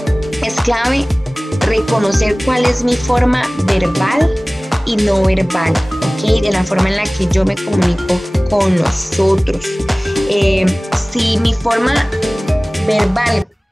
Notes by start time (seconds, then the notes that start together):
Already playing: D#3 A4 G5 D6
0.06 C2 D#3 A3 C4 D4 G4 A4, kick, closed hi-hat, shaker
0.23 snare, closed hi-hat
0.32 C2 C5, open hi-hat, shaker
0.49 snare, shaker
0.58 kick, snare, clap, closed hi-hat, shaker
0.74 closed hi-hat
0.84 C2 D5, open hi-hat, shaker
1.01 snare, shaker
1.10 kick, closed hi-hat, shaker
1.26 C3, closed hi-hat
1.36 D#4, open hi-hat, shaker
1.52 G2, closed hi-hat, shaker
1.62 kick, snare, clap, closed hi-hat, open hi-hat, shaker
1.73 A5
1.77 C2 D#4, snare, closed hi-hat
1.88 C3 D#3 A3 C4 D4 G4, open hi-hat, shaker
2.04 snare, closed hi-hat, shaker
2.13 C2 D#3 A3 C4 D4 G4, kick, closed hi-hat, shaker
2.29 snare, closed hi-hat
2.40 C2, open hi-hat, shaker
2.56 shaker
2.66 kick, snare, clap, closed hi-hat, shaker
2.81 closed hi-hat
2.91 C2, open hi-hat, shaker
3.07 snare, shaker
3.16 kick, closed hi-hat, shaker
3.18 shaker
3.33 C3, closed hi-hat
3.43 D4, open hi-hat, shaker
3.59 G2, closed hi-hat, shaker
3.69 kick, snare, clap, closed hi-hat, shaker
3.84 C2 D4, snare, closed hi-hat
3.94 C3 D#3 A3 C4 D4 G4, open hi-hat, shaker
4.11 snare, closed hi-hat, shaker
4.20 C2 D#3 A3 C4 D4 G4 A4 C5, kick, closed hi-hat, shaker
4.36 snare, closed hi-hat
4.47 C2, open hi-hat, shaker
4.62 snare, shaker
4.73 kick, snare, clap, closed hi-hat, shaker
4.88 closed hi-hat
4.98 C2, open hi-hat, shaker
5.14 snare, shaker
5.24 kick, closed hi-hat, shaker
5.40 C3, closed hi-hat
5.50 D#4, open hi-hat, shaker
5.65 G2, closed hi-hat, shaker
5.76 kick, snare, clap, closed hi-hat, open hi-hat, shaker
5.91 C2 D#4, snare, closed hi-hat
6.01 C3 D#3 A3 C4 D4 G4, open hi-hat, shaker
6.17 snare, closed hi-hat, shaker
6.27 C2 D#3 A3 C4 D4 G4 C5, kick, closed hi-hat, shaker
6.43 snare, closed hi-hat
6.53 C2, open hi-hat, shaker
6.70 shaker
6.79 kick, snare, clap, closed hi-hat, shaker
6.95 closed hi-hat
7.05 C2, open hi-hat, shaker
7.20 snare, closed hi-hat, shaker
7.30 kick, closed hi-hat, shaker
7.47 C3, closed hi-hat
7.57 F4, open hi-hat, shaker
7.72 G2 D#3 A3 C4 D4 G4, closed hi-hat, shaker
7.83 kick, snare, clap, closed hi-hat, shaker
7.98 C2 F4, snare, closed hi-hat
8.09 F1 D#3 G3 A4 D6, open hi-hat, shaker
8.24 snare, closed hi-hat, shaker
8.34 F2 D#3 A3 C4 D4 G4 C5, kick, closed hi-hat, shaker
8.50 A4, snare, closed hi-hat
8.60 F2, open hi-hat, shaker
8.73 D6, snare
8.77 shaker
8.86 kick, snare, clap, closed hi-hat, shaker
9.02 closed hi-hat
9.12 F2, open hi-hat, shaker
9.28 snare, shaker
9.38 kick, closed hi-hat, shaker
9.54 F1, closed hi-hat
9.64 G4, open hi-hat, shaker
9.79 C2, closed hi-hat, shaker
9.88 G5, kick, snare, clap, closed hi-hat, open hi-hat, shaker
10.05 F2 G4, snare, closed hi-hat
10.15 F1 D#3 A3 C4 D4 G4, open hi-hat, shaker
10.31 snare, closed hi-hat, shaker
10.40 F2 D#3 A3 C4 D4 G4 D5, kick, closed hi-hat, shaker
10.57 snare, closed hi-hat
10.67 F2, open hi-hat, shaker
10.84 shaker
10.93 kick, snare, clap, closed hi-hat, shaker
11.09 closed hi-hat
11.19 F2, open hi-hat, shaker
11.34 snare, shaker
11.45 kick, closed hi-hat, shaker
11.61 F1, closed hi-hat
11.71 A4, open hi-hat, shaker
11.86 C2, closed hi-hat, shaker
11.97 kick, snare, clap, closed hi-hat, shaker
12.12 F2 A4, snare, closed hi-hat
12.22 F1 D#3 A3 C4 D4 G4, open hi-hat, shaker
12.38 snare, closed hi-hat, shaker
12.47 F2 D3 D#3 A3 C4 G4 D#5, kick, closed hi-hat, shaker
12.63 snare, closed hi-hat
12.74 F2, open hi-hat, shaker
12.89 snare, shaker
13.00 kick, snare, clap, closed hi-hat, shaker
13.16 closed hi-hat
13.26 F2, open hi-hat, shaker